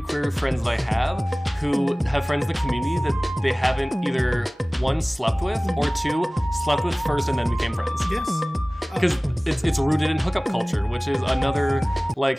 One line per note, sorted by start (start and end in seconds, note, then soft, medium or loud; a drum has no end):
0.00 0.21 D#2 loud
0.00 0.10 D6 loud
0.09 snare medium
0.09 shaker medium
0.23 0.36 F2 medium
0.23 cross-stick loud
0.23 shaker medium
0.37 kick loud
0.37 clap loud
0.37 shaker medium
0.51 0.63 D2 medium
0.51 mid tom medium
0.51 shaker medium
0.64 0.90 C2 medium
0.64 open hi-hat medium
0.64 shaker medium
0.78 snare medium
0.78 mid tom medium
0.78 shaker medium
0.91 1.17 F2 loud
0.91 1.49 G5 medium
0.91 kick loud
0.91 shaker medium
1.05 shaker soft
1.19 1.70 F2 loud
1.19 shaker medium
1.32 cross-stick loud
1.32 shaker medium
1.46 2.01 G#5 medium
1.46 kick loud
1.46 clap loud
1.46 shaker medium
1.60 shaker medium
1.73 1.99 F3 loud
1.73 cross-stick medium
1.73 shaker loud
1.87 cross-stick medium
1.87 shaker medium
2.00 2.39 F2 loud
2.00 2.52 G#5 loud
2.00 kick loud
2.00 shaker medium
2.28 shaker medium
2.42 2.54 F2 medium
2.42 cross-stick loud
2.42 shaker medium
2.55 2.80 C2 medium
2.55 3.13 A#5 loud
2.55 kick medium
2.55 clap medium
2.55 shaker medium
2.69 cross-stick loud
2.69 mid tom medium
2.69 shaker medium
2.82 2.95 D#2 medium
2.82 open hi-hat medium
2.82 shaker medium
2.96 3.09 D#2 medium
2.96 mid tom medium
2.96 shaker medium
3.09 3.35 F2 loud
3.09 3.40 C6 loud
3.09 kick loud
3.09 shaker medium
3.23 snare medium
3.23 shaker soft
3.37 3.88 F2 loud
3.37 4.47 G#5 loud
3.37 shaker medium
3.50 cross-stick loud
3.50 shaker medium
3.64 kick loud
3.64 clap loud
3.64 shaker medium
3.78 shaker medium
3.91 4.17 F3 loud
3.91 shaker medium
4.06 cross-stick medium
4.06 shaker medium
4.19 4.32 F2 medium
4.19 kick loud
4.19 shaker medium
4.32 4.45 G2 medium
4.32 cross-stick loud
4.32 shaker soft
4.46 snare medium
4.46 shaker medium
4.60 4.72 D#2 medium
4.60 cross-stick loud
4.60 shaker medium
4.73 4.86 C2 loud
4.73 kick medium
4.73 clap loud
4.73 shaker medium
4.87 kick medium
4.87 mid tom medium
4.87 shaker medium
5.00 5.14 A#1 medium
5.00 open hi-hat medium
5.00 shaker medium
5.15 shaker medium
5.28 5.53 D#2 loud
5.28 5.85 G5 medium
5.28 kick loud
5.28 shaker medium
5.42 shaker soft
5.55 6.11 D#2 loud
5.55 shaker medium
5.69 cross-stick loud
5.69 shaker medium
5.82 6.31 A#5 medium
5.82 kick loud
5.82 clap loud
5.82 shaker medium
5.96 shaker medium
6.09 6.35 D#3 loud
6.09 cross-stick medium
6.09 shaker loud
6.24 cross-stick loud
6.24 shaker medium
6.31 6.39 C6 medium
6.37 6.76 D#2 loud
6.37 6.92 A#5 loud
6.37 kick loud
6.37 shaker medium
6.64 shaker medium
6.78 6.90 D#2 medium
6.78 cross-stick loud
6.78 shaker medium
6.91 7.17 A#1 loud
6.91 7.49 A#5 loud
6.91 kick loud
6.91 clap loud
6.91 shaker medium
7.05 cross-stick loud
7.05 mid tom medium
7.05 shaker medium
7.18 7.32 D2 loud
7.18 open hi-hat medium
7.18 shaker medium
7.33 7.45 D2 medium
7.33 mid tom medium
7.33 shaker medium
7.46 7.71 D#2 loud
7.46 7.67 C6 loud
7.46 kick loud
7.46 shaker medium
7.60 snare medium
7.60 shaker soft
7.68 7.76 D#6 medium
7.73 8.24 D#2 loud
7.73 8.83 D6 loud
7.73 shaker medium
7.87 cross-stick loud
7.87 shaker medium
8.00 kick loud
8.00 clap loud
8.00 shaker medium
8.14 shaker medium
8.28 8.56 D#3 loud
8.28 shaker loud
8.42 cross-stick loud
8.42 shaker medium
8.55 8.94 D#2 loud
8.55 kick loud
8.55 shaker medium
8.82 snare medium
8.82 shaker medium
8.96 9.09 F2 medium
8.96 cross-stick loud
8.96 shaker medium
9.09 kick medium
9.09 clap loud
9.09 shaker medium
9.24 9.36 D2 medium
9.24 mid tom medium
9.24 shaker medium
9.37 9.62 C2 medium
9.37 open hi-hat medium
9.37 shaker medium
9.51 snare medium
9.51 mid tom medium
9.51 shaker medium
9.64 9.90 F2 loud
9.64 10.21 G5 medium
9.64 kick loud
9.64 shaker medium
9.78 shaker soft
9.91 10.42 F2 loud
9.91 shaker medium
10.05 cross-stick loud
10.05 shaker medium
10.19 10.74 G#5 loud
10.19 kick loud
10.19 clap loud
10.19 shaker medium
10.33 shaker medium
10.46 10.71 F3 loud
10.46 cross-stick loud
10.46 shaker loud
10.60 cross-stick medium
10.60 shaker medium
10.73 11.12 F2 loud
10.73 11.31 G#5 loud
10.73 kick loud
10.73 shaker medium
11.00 shaker medium
11.14 11.27 F2 loud
11.14 cross-stick loud
11.14 shaker medium
11.27 11.53 C2 loud
11.27 11.85 G5 loud
11.27 kick loud
11.27 clap loud
11.27 shaker medium
11.42 cross-stick loud
11.42 mid tom medium
11.42 shaker medium
11.55 11.68 D#2 loud
11.55 open hi-hat medium
11.55 shaker medium
11.69 11.81 D#2 medium
11.69 mid tom medium
11.69 shaker medium
11.82 12.08 F2 loud
11.82 12.12 A#5 loud
11.82 kick loud
11.82 shaker medium
11.96 snare medium
11.96 shaker soft
12.09 12.14 F2 loud
12.09 12.14 G#5 loud
12.09 shaker medium